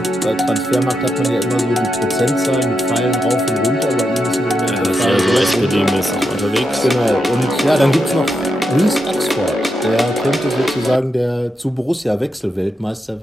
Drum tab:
HH |x-x-xxxxxxx-x-x-|x-x-xxxxxxx-x-x-|x-x-xxxxxxx-x-x-|x-x-xxxxxxx-x-xx|
SH |-xx---x---x--xx-|-xx---x---x--xx-|-xx---x---x--xx-|-xx---x--xx--xx-|
SD |----------------|----------------|----------------|----------------|

HH |x-x-xxxxxxx-x-x-|x-x-xxxxxxx-x-x-|x-x-xxxxxxx-x-x-|x-x-xxxxxxx-x-x-|
SH |----------------|----------------|----------------|----------------|
SD |o---o-o-oo--o---|oo--o---o--oo---|o---o-o-oo--o---|oo--o---o--oo---|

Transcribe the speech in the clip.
Ne? Bei Transfermarkt hat man ja immer so die Prozentzahl mit Pfeilen rauf und runter. Bei ihm ist im Moment ja, der ist eher so SPD-mäßig unterwegs. Genau. Und ja, dann gibt es noch Reese Oxford, der könnte sozusagen der zu Borussia Wechselweltmeister